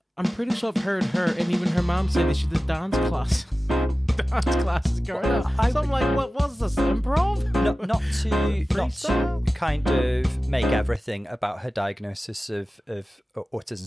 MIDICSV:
0, 0, Header, 1, 6, 480
1, 0, Start_track
1, 0, Key_signature, -5, "major"
1, 0, Tempo, 769625
1, 1107, Time_signature, 4, 2, 24, 8
1, 6833, End_track
2, 0, Start_track
2, 0, Title_t, "Tine electric piano"
2, 0, Program_c, 0, 4
2, 1348, Note_on_c, 0, 63, 80
2, 1348, Note_on_c, 0, 65, 76
2, 1349, Note_on_c, 0, 68, 80
2, 1351, Note_on_c, 0, 72, 95
2, 1430, Note_off_c, 0, 65, 0
2, 1431, Note_off_c, 0, 63, 0
2, 1431, Note_off_c, 0, 68, 0
2, 1432, Note_off_c, 0, 72, 0
2, 1827, Note_on_c, 0, 63, 92
2, 1830, Note_on_c, 0, 65, 80
2, 1830, Note_on_c, 0, 72, 94
2, 1831, Note_on_c, 0, 68, 84
2, 1910, Note_off_c, 0, 63, 0
2, 1911, Note_off_c, 0, 65, 0
2, 1911, Note_off_c, 0, 72, 0
2, 1912, Note_off_c, 0, 68, 0
2, 1955, Note_on_c, 0, 68, 36
2, 1955, Note_on_c, 0, 72, 42
2, 1999, Note_off_c, 0, 72, 0
2, 2000, Note_off_c, 0, 68, 0
2, 2310, Note_on_c, 0, 63, 82
2, 2312, Note_on_c, 0, 65, 68
2, 2312, Note_on_c, 0, 68, 71
2, 2314, Note_on_c, 0, 72, 90
2, 2392, Note_off_c, 0, 63, 0
2, 2392, Note_off_c, 0, 65, 0
2, 2393, Note_off_c, 0, 68, 0
2, 2393, Note_off_c, 0, 72, 0
2, 2787, Note_on_c, 0, 63, 81
2, 2787, Note_on_c, 0, 65, 83
2, 2789, Note_on_c, 0, 68, 79
2, 2790, Note_on_c, 0, 72, 96
2, 2870, Note_off_c, 0, 63, 0
2, 2870, Note_off_c, 0, 65, 0
2, 2871, Note_off_c, 0, 68, 0
2, 2871, Note_off_c, 0, 72, 0
2, 3263, Note_on_c, 0, 61, 84
2, 3263, Note_on_c, 0, 65, 79
2, 3265, Note_on_c, 0, 68, 75
2, 3267, Note_on_c, 0, 72, 91
2, 3347, Note_off_c, 0, 65, 0
2, 3348, Note_off_c, 0, 61, 0
2, 3348, Note_off_c, 0, 68, 0
2, 3350, Note_off_c, 0, 72, 0
2, 3748, Note_on_c, 0, 61, 102
2, 3748, Note_on_c, 0, 65, 84
2, 3749, Note_on_c, 0, 68, 87
2, 3749, Note_on_c, 0, 72, 112
2, 3830, Note_off_c, 0, 61, 0
2, 3830, Note_off_c, 0, 65, 0
2, 3831, Note_off_c, 0, 68, 0
2, 3831, Note_off_c, 0, 72, 0
2, 4224, Note_on_c, 0, 61, 75
2, 4225, Note_on_c, 0, 65, 72
2, 4226, Note_on_c, 0, 68, 66
2, 4227, Note_on_c, 0, 72, 84
2, 4308, Note_off_c, 0, 61, 0
2, 4309, Note_off_c, 0, 65, 0
2, 4309, Note_off_c, 0, 68, 0
2, 4310, Note_off_c, 0, 72, 0
2, 4591, Note_on_c, 0, 68, 41
2, 4593, Note_on_c, 0, 72, 46
2, 4637, Note_off_c, 0, 68, 0
2, 4638, Note_off_c, 0, 72, 0
2, 4707, Note_on_c, 0, 61, 78
2, 4707, Note_on_c, 0, 65, 84
2, 4708, Note_on_c, 0, 68, 72
2, 4708, Note_on_c, 0, 72, 92
2, 4789, Note_off_c, 0, 65, 0
2, 4790, Note_off_c, 0, 61, 0
2, 4790, Note_off_c, 0, 68, 0
2, 4790, Note_off_c, 0, 72, 0
2, 5188, Note_on_c, 0, 63, 83
2, 5188, Note_on_c, 0, 65, 77
2, 5189, Note_on_c, 0, 68, 80
2, 5190, Note_on_c, 0, 72, 96
2, 5270, Note_off_c, 0, 63, 0
2, 5270, Note_off_c, 0, 65, 0
2, 5270, Note_off_c, 0, 68, 0
2, 5271, Note_off_c, 0, 72, 0
2, 5667, Note_on_c, 0, 63, 90
2, 5669, Note_on_c, 0, 65, 83
2, 5670, Note_on_c, 0, 72, 103
2, 5672, Note_on_c, 0, 68, 82
2, 5750, Note_off_c, 0, 63, 0
2, 5750, Note_off_c, 0, 65, 0
2, 5751, Note_off_c, 0, 72, 0
2, 5752, Note_off_c, 0, 68, 0
2, 6150, Note_on_c, 0, 63, 80
2, 6151, Note_on_c, 0, 65, 70
2, 6153, Note_on_c, 0, 68, 68
2, 6153, Note_on_c, 0, 72, 89
2, 6231, Note_off_c, 0, 63, 0
2, 6231, Note_off_c, 0, 65, 0
2, 6232, Note_off_c, 0, 68, 0
2, 6233, Note_off_c, 0, 72, 0
2, 6629, Note_on_c, 0, 63, 83
2, 6631, Note_on_c, 0, 65, 78
2, 6631, Note_on_c, 0, 72, 94
2, 6632, Note_on_c, 0, 68, 75
2, 6710, Note_off_c, 0, 63, 0
2, 6711, Note_off_c, 0, 65, 0
2, 6711, Note_off_c, 0, 72, 0
2, 6712, Note_off_c, 0, 68, 0
2, 6833, End_track
3, 0, Start_track
3, 0, Title_t, "Clean electric guitar"
3, 0, Program_c, 1, 27
3, 1340, Note_on_c, 1, 60, 83
3, 1345, Note_on_c, 1, 65, 79
3, 1349, Note_on_c, 1, 68, 86
3, 1353, Note_on_c, 1, 72, 83
3, 1420, Note_off_c, 1, 60, 0
3, 1422, Note_off_c, 1, 65, 0
3, 1425, Note_off_c, 1, 68, 0
3, 1426, Note_off_c, 1, 72, 0
3, 1823, Note_on_c, 1, 60, 82
3, 1827, Note_on_c, 1, 65, 84
3, 1832, Note_on_c, 1, 68, 82
3, 1835, Note_on_c, 1, 72, 85
3, 1902, Note_off_c, 1, 60, 0
3, 1903, Note_off_c, 1, 65, 0
3, 1906, Note_off_c, 1, 68, 0
3, 1908, Note_off_c, 1, 72, 0
3, 2304, Note_on_c, 1, 60, 74
3, 2308, Note_on_c, 1, 65, 85
3, 2311, Note_on_c, 1, 68, 96
3, 2315, Note_on_c, 1, 72, 95
3, 2382, Note_off_c, 1, 60, 0
3, 2384, Note_off_c, 1, 65, 0
3, 2385, Note_off_c, 1, 68, 0
3, 2387, Note_off_c, 1, 72, 0
3, 2784, Note_on_c, 1, 60, 75
3, 2788, Note_on_c, 1, 65, 91
3, 2792, Note_on_c, 1, 68, 94
3, 2794, Note_on_c, 1, 72, 82
3, 2862, Note_off_c, 1, 60, 0
3, 2864, Note_off_c, 1, 65, 0
3, 2866, Note_off_c, 1, 68, 0
3, 2867, Note_off_c, 1, 72, 0
3, 3265, Note_on_c, 1, 56, 77
3, 3270, Note_on_c, 1, 61, 82
3, 3273, Note_on_c, 1, 65, 86
3, 3276, Note_on_c, 1, 72, 81
3, 3342, Note_off_c, 1, 56, 0
3, 3345, Note_off_c, 1, 61, 0
3, 3346, Note_off_c, 1, 65, 0
3, 3348, Note_off_c, 1, 72, 0
3, 3744, Note_on_c, 1, 56, 77
3, 3748, Note_on_c, 1, 61, 81
3, 3752, Note_on_c, 1, 65, 86
3, 3755, Note_on_c, 1, 72, 83
3, 3822, Note_off_c, 1, 56, 0
3, 3824, Note_off_c, 1, 61, 0
3, 3826, Note_off_c, 1, 65, 0
3, 3827, Note_off_c, 1, 72, 0
3, 4223, Note_on_c, 1, 56, 75
3, 4228, Note_on_c, 1, 61, 82
3, 4231, Note_on_c, 1, 65, 84
3, 4235, Note_on_c, 1, 72, 93
3, 4301, Note_off_c, 1, 56, 0
3, 4304, Note_off_c, 1, 61, 0
3, 4305, Note_off_c, 1, 65, 0
3, 4307, Note_off_c, 1, 72, 0
3, 4705, Note_on_c, 1, 56, 80
3, 4710, Note_on_c, 1, 61, 88
3, 4713, Note_on_c, 1, 65, 77
3, 4716, Note_on_c, 1, 72, 96
3, 4782, Note_off_c, 1, 56, 0
3, 4785, Note_off_c, 1, 61, 0
3, 4786, Note_off_c, 1, 65, 0
3, 4788, Note_off_c, 1, 72, 0
3, 5184, Note_on_c, 1, 56, 78
3, 5188, Note_on_c, 1, 61, 84
3, 5192, Note_on_c, 1, 65, 87
3, 5195, Note_on_c, 1, 72, 103
3, 5261, Note_off_c, 1, 56, 0
3, 5264, Note_off_c, 1, 61, 0
3, 5266, Note_off_c, 1, 65, 0
3, 5267, Note_off_c, 1, 72, 0
3, 5663, Note_on_c, 1, 56, 89
3, 5670, Note_on_c, 1, 61, 90
3, 5672, Note_on_c, 1, 65, 84
3, 5675, Note_on_c, 1, 72, 84
3, 5741, Note_off_c, 1, 56, 0
3, 5744, Note_off_c, 1, 61, 0
3, 5746, Note_off_c, 1, 65, 0
3, 5747, Note_off_c, 1, 72, 0
3, 6147, Note_on_c, 1, 56, 81
3, 6151, Note_on_c, 1, 61, 86
3, 6154, Note_on_c, 1, 65, 84
3, 6159, Note_on_c, 1, 72, 97
3, 6223, Note_off_c, 1, 56, 0
3, 6225, Note_off_c, 1, 61, 0
3, 6227, Note_off_c, 1, 65, 0
3, 6229, Note_off_c, 1, 72, 0
3, 6623, Note_on_c, 1, 56, 80
3, 6628, Note_on_c, 1, 61, 83
3, 6631, Note_on_c, 1, 65, 94
3, 6634, Note_on_c, 1, 72, 84
3, 6701, Note_off_c, 1, 56, 0
3, 6704, Note_off_c, 1, 61, 0
3, 6705, Note_off_c, 1, 65, 0
3, 6706, Note_off_c, 1, 72, 0
3, 6833, End_track
4, 0, Start_track
4, 0, Title_t, "Fingered electric bass"
4, 0, Program_c, 2, 33
4, 1109, Note_on_c, 2, 37, 101
4, 1540, Note_off_c, 2, 37, 0
4, 1589, Note_on_c, 2, 36, 80
4, 1698, Note_off_c, 2, 36, 0
4, 1829, Note_on_c, 2, 34, 80
4, 2044, Note_off_c, 2, 34, 0
4, 2191, Note_on_c, 2, 32, 77
4, 2296, Note_off_c, 2, 32, 0
4, 2308, Note_on_c, 2, 36, 79
4, 2524, Note_off_c, 2, 36, 0
4, 2551, Note_on_c, 2, 36, 85
4, 2981, Note_off_c, 2, 36, 0
4, 3028, Note_on_c, 2, 34, 100
4, 3138, Note_off_c, 2, 34, 0
4, 3275, Note_on_c, 2, 34, 72
4, 3381, Note_off_c, 2, 34, 0
4, 3396, Note_on_c, 2, 36, 76
4, 3499, Note_off_c, 2, 36, 0
4, 3511, Note_on_c, 2, 34, 83
4, 3725, Note_off_c, 2, 34, 0
4, 3754, Note_on_c, 2, 34, 83
4, 3861, Note_off_c, 2, 34, 0
4, 4116, Note_on_c, 2, 32, 70
4, 4219, Note_off_c, 2, 32, 0
4, 4233, Note_on_c, 2, 32, 82
4, 4446, Note_off_c, 2, 32, 0
4, 4470, Note_on_c, 2, 34, 81
4, 4795, Note_off_c, 2, 34, 0
4, 4951, Note_on_c, 2, 37, 100
4, 5380, Note_off_c, 2, 37, 0
4, 5430, Note_on_c, 2, 36, 84
4, 5539, Note_off_c, 2, 36, 0
4, 5674, Note_on_c, 2, 34, 88
4, 5886, Note_off_c, 2, 34, 0
4, 6036, Note_on_c, 2, 32, 81
4, 6139, Note_off_c, 2, 32, 0
4, 6155, Note_on_c, 2, 36, 83
4, 6367, Note_off_c, 2, 36, 0
4, 6392, Note_on_c, 2, 36, 91
4, 6821, Note_off_c, 2, 36, 0
4, 6833, End_track
5, 0, Start_track
5, 0, Title_t, "Muted clean electric guitar strokes"
5, 2427, Note_on_c, 9, 29, 41
5, 2490, Note_off_c, 9, 29, 0
5, 6269, Note_on_c, 9, 29, 38
5, 6331, Note_off_c, 9, 29, 0
5, 6833, End_track
6, 0, Start_track
6, 0, Title_t, "Drums"
6, 153, Note_on_c, 9, 38, 58
6, 215, Note_off_c, 9, 38, 0
6, 312, Note_on_c, 9, 38, 62
6, 374, Note_off_c, 9, 38, 0
6, 472, Note_on_c, 9, 38, 71
6, 535, Note_off_c, 9, 38, 0
6, 631, Note_on_c, 9, 38, 73
6, 693, Note_off_c, 9, 38, 0
6, 710, Note_on_c, 9, 38, 69
6, 772, Note_off_c, 9, 38, 0
6, 791, Note_on_c, 9, 38, 76
6, 854, Note_off_c, 9, 38, 0
6, 872, Note_on_c, 9, 38, 74
6, 934, Note_off_c, 9, 38, 0
6, 953, Note_on_c, 9, 38, 89
6, 1015, Note_off_c, 9, 38, 0
6, 1033, Note_on_c, 9, 38, 79
6, 1095, Note_off_c, 9, 38, 0
6, 1107, Note_on_c, 9, 36, 110
6, 1107, Note_on_c, 9, 49, 82
6, 1170, Note_off_c, 9, 36, 0
6, 1170, Note_off_c, 9, 49, 0
6, 1229, Note_on_c, 9, 42, 58
6, 1291, Note_off_c, 9, 42, 0
6, 1348, Note_on_c, 9, 42, 69
6, 1410, Note_off_c, 9, 42, 0
6, 1471, Note_on_c, 9, 42, 35
6, 1533, Note_off_c, 9, 42, 0
6, 1589, Note_on_c, 9, 36, 99
6, 1589, Note_on_c, 9, 42, 80
6, 1596, Note_on_c, 9, 37, 112
6, 1651, Note_off_c, 9, 36, 0
6, 1652, Note_off_c, 9, 42, 0
6, 1659, Note_off_c, 9, 37, 0
6, 1713, Note_on_c, 9, 42, 45
6, 1775, Note_off_c, 9, 42, 0
6, 1831, Note_on_c, 9, 42, 71
6, 1893, Note_off_c, 9, 42, 0
6, 1956, Note_on_c, 9, 42, 31
6, 2018, Note_off_c, 9, 42, 0
6, 2067, Note_on_c, 9, 42, 97
6, 2068, Note_on_c, 9, 36, 109
6, 2129, Note_off_c, 9, 42, 0
6, 2130, Note_off_c, 9, 36, 0
6, 2192, Note_on_c, 9, 42, 44
6, 2254, Note_off_c, 9, 42, 0
6, 2314, Note_on_c, 9, 42, 58
6, 2377, Note_off_c, 9, 42, 0
6, 2432, Note_on_c, 9, 42, 33
6, 2494, Note_off_c, 9, 42, 0
6, 2547, Note_on_c, 9, 42, 73
6, 2549, Note_on_c, 9, 36, 103
6, 2553, Note_on_c, 9, 37, 103
6, 2610, Note_off_c, 9, 42, 0
6, 2611, Note_off_c, 9, 36, 0
6, 2616, Note_off_c, 9, 37, 0
6, 2667, Note_on_c, 9, 42, 52
6, 2730, Note_off_c, 9, 42, 0
6, 2785, Note_on_c, 9, 42, 71
6, 2847, Note_off_c, 9, 42, 0
6, 2908, Note_on_c, 9, 42, 30
6, 2970, Note_off_c, 9, 42, 0
6, 3027, Note_on_c, 9, 42, 85
6, 3028, Note_on_c, 9, 36, 114
6, 3090, Note_off_c, 9, 36, 0
6, 3090, Note_off_c, 9, 42, 0
6, 3148, Note_on_c, 9, 42, 55
6, 3210, Note_off_c, 9, 42, 0
6, 3265, Note_on_c, 9, 42, 63
6, 3328, Note_off_c, 9, 42, 0
6, 3388, Note_on_c, 9, 42, 31
6, 3451, Note_off_c, 9, 42, 0
6, 3507, Note_on_c, 9, 42, 81
6, 3508, Note_on_c, 9, 36, 111
6, 3514, Note_on_c, 9, 37, 107
6, 3569, Note_off_c, 9, 42, 0
6, 3571, Note_off_c, 9, 36, 0
6, 3576, Note_off_c, 9, 37, 0
6, 3635, Note_on_c, 9, 42, 47
6, 3697, Note_off_c, 9, 42, 0
6, 3753, Note_on_c, 9, 42, 73
6, 3815, Note_off_c, 9, 42, 0
6, 3875, Note_on_c, 9, 42, 30
6, 3937, Note_off_c, 9, 42, 0
6, 3988, Note_on_c, 9, 36, 111
6, 3989, Note_on_c, 9, 42, 100
6, 4051, Note_off_c, 9, 36, 0
6, 4052, Note_off_c, 9, 42, 0
6, 4113, Note_on_c, 9, 42, 48
6, 4176, Note_off_c, 9, 42, 0
6, 4233, Note_on_c, 9, 42, 69
6, 4295, Note_off_c, 9, 42, 0
6, 4466, Note_on_c, 9, 42, 74
6, 4469, Note_on_c, 9, 36, 103
6, 4473, Note_on_c, 9, 37, 109
6, 4529, Note_off_c, 9, 42, 0
6, 4531, Note_off_c, 9, 36, 0
6, 4535, Note_off_c, 9, 37, 0
6, 4586, Note_on_c, 9, 42, 46
6, 4649, Note_off_c, 9, 42, 0
6, 4703, Note_on_c, 9, 42, 64
6, 4766, Note_off_c, 9, 42, 0
6, 4949, Note_on_c, 9, 36, 111
6, 4949, Note_on_c, 9, 42, 94
6, 5011, Note_off_c, 9, 36, 0
6, 5011, Note_off_c, 9, 42, 0
6, 5069, Note_on_c, 9, 42, 56
6, 5132, Note_off_c, 9, 42, 0
6, 5187, Note_on_c, 9, 42, 69
6, 5250, Note_off_c, 9, 42, 0
6, 5427, Note_on_c, 9, 42, 83
6, 5429, Note_on_c, 9, 36, 106
6, 5434, Note_on_c, 9, 37, 102
6, 5490, Note_off_c, 9, 42, 0
6, 5492, Note_off_c, 9, 36, 0
6, 5496, Note_off_c, 9, 37, 0
6, 5556, Note_on_c, 9, 42, 42
6, 5619, Note_off_c, 9, 42, 0
6, 5673, Note_on_c, 9, 42, 72
6, 5735, Note_off_c, 9, 42, 0
6, 5909, Note_on_c, 9, 36, 109
6, 5909, Note_on_c, 9, 42, 103
6, 5971, Note_off_c, 9, 36, 0
6, 5971, Note_off_c, 9, 42, 0
6, 6033, Note_on_c, 9, 42, 46
6, 6095, Note_off_c, 9, 42, 0
6, 6153, Note_on_c, 9, 42, 59
6, 6216, Note_off_c, 9, 42, 0
6, 6386, Note_on_c, 9, 42, 74
6, 6389, Note_on_c, 9, 36, 94
6, 6392, Note_on_c, 9, 37, 94
6, 6449, Note_off_c, 9, 42, 0
6, 6452, Note_off_c, 9, 36, 0
6, 6455, Note_off_c, 9, 37, 0
6, 6504, Note_on_c, 9, 42, 47
6, 6567, Note_off_c, 9, 42, 0
6, 6621, Note_on_c, 9, 42, 65
6, 6684, Note_off_c, 9, 42, 0
6, 6833, End_track
0, 0, End_of_file